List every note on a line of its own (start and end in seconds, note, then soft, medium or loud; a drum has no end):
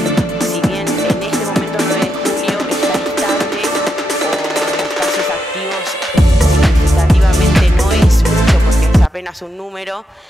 0.00 0.62 D2 medium
0.00 0.62 D3 medium
0.00 0.26 F3 medium
0.00 0.40 F3 medium
0.00 0.26 A3 medium
0.00 0.40 A3 medium
0.00 0.26 D4 medium
0.00 0.41 D4 medium
0.00 0.62 F4 medium
0.00 0.26 A4 medium
0.00 0.41 A4 loud
0.00 0.62 A4 medium
0.00 0.26 D5 loud
0.00 riser medium
0.06 0.18 D5 medium
0.06 closed hi-hat soft
0.06 cabasa soft
0.17 kick loud
0.17 snare medium
0.17 closed hi-hat medium
0.17 cabasa soft
0.29 0.41 F3 loud
0.29 0.41 A3 medium
0.29 0.41 D4 medium
0.29 0.41 A4 medium
0.29 0.41 D5 loud
0.29 closed hi-hat soft
0.40 0.51 F3 medium
0.40 0.51 A3 medium
0.40 0.51 D4 medium
0.40 0.51 A4 medium
0.40 snare medium
0.40 open hi-hat loud
0.40 cabasa medium
0.52 closed hi-hat soft
0.52 cabasa soft
0.62 2.46 A2 medium
0.62 1.29 E3 medium
0.62 0.75 E3 medium
0.62 2.46 E3 medium
0.62 1.30 A3 medium
0.62 0.75 A3 medium
0.62 2.46 C4 medium
0.62 0.75 D4 medium
0.62 1.30 D4 medium
0.62 0.75 A4 medium
0.62 2.46 A4 medium
0.62 1.31 A4 loud
0.62 0.75 D5 medium
0.62 kick loud
0.62 snare medium
0.62 closed hi-hat medium
0.62 cabasa soft
0.75 closed hi-hat soft
0.86 1.18 E3 medium
0.86 1.18 A3 medium
0.86 1.18 D4 medium
0.86 1.18 A4 medium
0.86 1.18 D5 loud
0.86 snare medium
0.86 open hi-hat loud
0.86 cabasa medium
0.98 1.10 D5 medium
0.98 closed hi-hat soft
0.98 cabasa soft
1.10 kick loud
1.10 snare medium
1.10 closed hi-hat medium
1.10 cabasa soft
1.21 1.33 E3 medium
1.21 1.33 A3 medium
1.21 1.33 D4 medium
1.21 1.33 A4 medium
1.21 1.33 D5 loud
1.21 closed hi-hat soft
1.32 1.43 E3 medium
1.32 1.43 A3 medium
1.32 1.43 D4 medium
1.32 1.44 A4 medium
1.32 snare medium
1.32 open hi-hat loud
1.32 cabasa medium
1.44 closed hi-hat soft
1.44 cabasa soft
1.55 2.22 E3 loud
1.55 1.68 E3 medium
1.55 2.22 A3 medium
1.55 1.68 A3 medium
1.55 1.68 D4 medium
1.55 2.23 D4 medium
1.55 1.68 A4 medium
1.55 2.23 A4 loud
1.55 1.68 D5 loud
1.55 kick loud
1.55 snare medium
1.55 closed hi-hat medium
1.55 cabasa soft
1.67 closed hi-hat soft
1.79 2.11 E3 medium
1.79 2.11 A3 medium
1.79 2.11 D4 medium
1.79 2.11 A4 medium
1.79 2.11 D5 loud
1.79 snare medium
1.79 open hi-hat loud
1.79 cabasa medium
1.90 2.03 D5 medium
1.90 closed hi-hat soft
1.90 cabasa soft
2.02 kick loud
2.02 snare medium
2.02 closed hi-hat medium
2.02 cabasa soft
2.14 2.25 E3 loud
2.14 2.25 A3 medium
2.14 2.25 D4 medium
2.14 2.25 A4 medium
2.14 2.25 D5 loud
2.14 closed hi-hat soft
2.25 2.35 E3 medium
2.25 2.36 A3 medium
2.25 2.36 D4 medium
2.25 2.36 A4 medium
2.25 snare medium
2.25 open hi-hat loud
2.25 cabasa medium
2.37 closed hi-hat soft
2.37 cabasa soft
2.47 4.31 G2 medium
2.47 2.92 F3 loud
2.47 2.60 F3 medium
2.47 4.31 G3 medium
2.47 2.92 A3 medium
2.47 2.60 A3 medium
2.47 2.60 D4 medium
2.47 4.31 D4 medium
2.47 2.93 D4 medium
2.47 2.60 A4 medium
2.47 2.93 A4 loud
2.47 2.60 D5 loud
2.47 kick loud
2.47 snare loud
2.47 closed hi-hat medium
2.47 cabasa soft
2.60 snare medium
2.60 closed hi-hat soft
2.71 2.92 F3 medium
2.71 2.92 A3 medium
2.71 2.92 D4 medium
2.71 2.92 A4 medium
2.71 2.92 D5 loud
2.71 snare medium
2.71 open hi-hat loud
2.71 cabasa medium
2.83 2.92 D5 medium
2.83 snare medium
2.83 closed hi-hat soft
2.83 cabasa soft
2.93 3.38 F3 loud
2.93 3.06 F3 medium
2.93 3.38 A3 medium
2.93 3.06 A3 medium
2.93 3.06 D4 medium
2.93 3.39 D4 medium
2.93 3.06 A4 medium
2.93 3.39 A4 loud
2.93 3.06 D5 loud
2.93 kick loud
2.93 snare loud
2.93 closed hi-hat loud
2.93 cabasa soft
3.06 snare medium
3.06 closed hi-hat soft
3.17 3.39 F3 loud
3.17 3.39 A3 medium
3.17 3.39 D4 medium
3.17 3.39 A4 medium
3.17 3.39 D5 loud
3.17 snare medium
3.17 open hi-hat loud
3.17 cabasa medium
3.29 3.39 D5 medium
3.29 snare medium
3.29 closed hi-hat soft
3.29 cabasa soft
3.39 3.84 F3 loud
3.39 3.52 F3 medium
3.39 3.85 A3 loud
3.39 3.52 A3 medium
3.39 3.52 D4 medium
3.39 3.85 D4 loud
3.39 3.52 A4 medium
3.39 3.85 A4 loud
3.39 3.52 D5 loud
3.39 kick loud
3.39 snare loud
3.39 closed hi-hat medium
3.39 cabasa soft
3.52 snare medium
3.52 closed hi-hat soft
3.63 3.85 F3 medium
3.63 3.85 A3 medium
3.63 3.85 D4 medium
3.63 3.85 A4 medium
3.63 3.85 D5 loud
3.63 snare loud
3.63 open hi-hat loud
3.63 cabasa medium
3.75 3.85 D5 medium
3.75 snare medium
3.75 closed hi-hat soft
3.75 cabasa soft
3.85 4.30 F3 loud
3.85 3.98 F3 medium
3.85 4.31 A3 medium
3.85 3.98 D4 medium
3.85 4.31 D4 medium
3.85 4.31 A4 loud
3.85 3.98 D5 loud
3.85 kick loud
3.85 snare loud
3.85 closed hi-hat loud
3.85 cabasa soft
3.98 snare medium
3.98 closed hi-hat soft
4.10 4.31 F3 loud
4.10 4.31 A3 medium
4.10 4.31 D4 medium
4.10 4.31 A4 medium
4.10 4.31 D5 loud
4.10 snare loud
4.10 open hi-hat loud
4.10 cabasa medium
4.21 4.31 D5 medium
4.21 snare medium
4.21 closed hi-hat soft
4.21 cabasa soft
4.32 6.16 F2 medium
4.32 4.53 F3 loud
4.32 6.16 F3 medium
4.32 4.54 A3 medium
4.32 6.16 C4 medium
4.32 4.54 D4 medium
4.32 6.16 A4 medium
4.32 4.55 A4 loud
4.32 4.45 D5 loud
4.32 kick loud
4.32 snare loud
4.32 closed hi-hat loud
4.32 cabasa soft
4.38 snare loud
4.44 snare medium
4.44 closed hi-hat soft
4.50 snare medium
4.55 4.76 F3 loud
4.55 4.68 F3 medium
4.55 4.77 A3 loud
4.55 4.68 A3 medium
4.55 4.68 D4 medium
4.55 4.77 D4 loud
4.55 4.68 A4 medium
4.55 4.78 A4 loud
4.55 4.68 D5 loud
4.55 snare loud
4.55 open hi-hat loud
4.55 cabasa medium
4.62 snare medium
4.67 snare medium
4.67 closed hi-hat soft
4.67 cabasa soft
4.73 snare medium
4.78 4.99 F3 loud
4.78 4.91 F3 medium
4.78 5.00 A3 medium
4.78 4.91 A3 medium
4.78 4.91 D4 medium
4.78 5.00 D4 medium
4.78 4.91 A4 medium
4.78 5.01 A4 loud
4.78 4.91 D5 medium
4.78 4.91 D5 loud
4.78 kick loud
4.78 snare loud
4.78 closed hi-hat loud
4.78 cabasa soft
4.85 snare medium
4.91 snare medium
4.91 closed hi-hat soft
4.96 snare medium
5.01 5.23 F3 loud
5.01 5.14 F3 loud
5.01 5.23 A3 medium
5.01 5.14 A3 medium
5.01 5.14 D4 medium
5.01 5.23 D4 loud
5.01 5.14 A4 medium
5.01 5.24 A4 loud
5.01 5.14 D5 medium
5.01 5.14 D5 loud
5.01 snare loud
5.01 open hi-hat loud
5.01 cabasa medium
5.08 snare medium
5.14 snare loud
5.14 closed hi-hat soft
5.14 cabasa soft
5.19 snare loud
5.71 snare medium
5.87 snare medium
6.02 snare loud
6.17 6.38 D2 loud
6.17 8.00 D3 medium
6.17 6.29 F3 medium
6.17 6.29 A3 medium
6.17 8.00 D4 medium
6.17 6.29 D4 medium
6.17 8.00 F4 medium
6.17 8.00 A4 loud
6.17 6.29 A4 medium
6.17 6.29 D5 loud
6.17 kick loud
6.17 closed hi-hat loud
6.17 crash loud
6.17 sub drop medium
6.17 cabasa soft
6.29 closed hi-hat soft
6.41 6.73 D2 loud
6.41 6.72 F3 loud
6.41 6.72 A3 medium
6.41 6.72 D4 medium
6.41 6.72 A4 medium
6.41 6.72 D5 loud
6.41 cross-stick medium
6.41 open hi-hat loud
6.41 cabasa medium
6.52 closed hi-hat soft
6.52 cabasa soft
6.64 kick loud
6.64 clap loud
6.64 closed hi-hat loud
6.64 cabasa soft
6.75 7.07 D2 loud
6.75 6.87 F3 loud
6.75 6.87 A3 medium
6.75 6.87 D4 loud
6.75 6.87 A4 medium
6.75 6.87 D5 loud
6.75 closed hi-hat soft
6.87 open hi-hat loud
6.87 cabasa medium
6.98 closed hi-hat soft
6.98 cabasa soft
7.10 7.31 D2 medium
7.10 7.30 F3 medium
7.10 7.30 A3 medium
7.10 7.30 D4 medium
7.10 7.30 A4 medium
7.10 7.30 E5 loud
7.10 kick loud
7.10 closed hi-hat loud
7.10 cabasa soft
7.21 closed hi-hat soft
7.33 7.54 D2 loud
7.33 7.53 F3 medium
7.33 7.53 A3 medium
7.33 7.53 D4 medium
7.33 7.53 A4 medium
7.33 7.53 D5 loud
7.33 open hi-hat loud
7.33 cabasa medium
7.44 closed hi-hat soft
7.44 cabasa soft
7.56 7.88 D2 loud
7.56 7.68 F3 medium
7.56 7.68 A3 medium
7.56 7.68 A4 medium
7.56 7.68 E5 loud
7.56 kick loud
7.56 clap loud
7.56 closed hi-hat loud
7.56 cabasa soft
7.67 closed hi-hat soft
7.79 cross-stick medium
7.79 open hi-hat loud
7.79 cabasa medium
7.90 8.00 D2 loud
7.90 8.00 F3 medium
7.90 8.00 A3 medium
7.90 8.00 D4 medium
7.90 8.00 A4 medium
7.90 8.00 E5 loud
7.90 closed hi-hat soft
7.90 cabasa soft
8.02 8.23 A1 loud
8.02 8.14 E3 medium
8.02 8.14 A3 medium
8.02 9.05 A3 medium
8.02 8.14 C4 medium
8.02 8.14 A4 medium
8.02 9.05 A4 medium
8.02 8.14 C5 loud
8.02 9.05 C5 medium
8.02 9.05 E5 loud
8.02 kick loud
8.02 closed hi-hat loud
8.02 cabasa soft
8.14 closed hi-hat soft
8.25 8.57 A1 loud
8.25 8.57 E3 loud
8.25 8.57 A3 medium
8.25 8.57 C4 medium
8.25 8.57 A4 medium
8.25 8.57 C5 loud
8.25 cross-stick medium
8.25 open hi-hat loud
8.25 cabasa medium
8.37 closed hi-hat soft
8.37 cabasa soft
8.48 kick loud
8.48 clap loud
8.48 closed hi-hat medium
8.48 cabasa soft
8.60 8.92 A1 loud
8.60 8.71 E3 loud
8.60 8.71 A3 loud
8.60 8.71 C4 medium
8.60 8.71 A4 medium
8.60 8.71 C5 loud
8.60 closed hi-hat soft
8.71 open hi-hat loud
8.71 cabasa medium
8.83 closed hi-hat soft
8.83 cabasa soft
8.94 9.05 A1 medium
8.94 9.05 E3 medium
8.94 9.05 A3 medium
8.94 9.05 C4 medium
8.94 9.05 A4 medium
8.94 9.05 D5 loud
8.94 kick loud
8.94 closed hi-hat medium
8.94 cabasa soft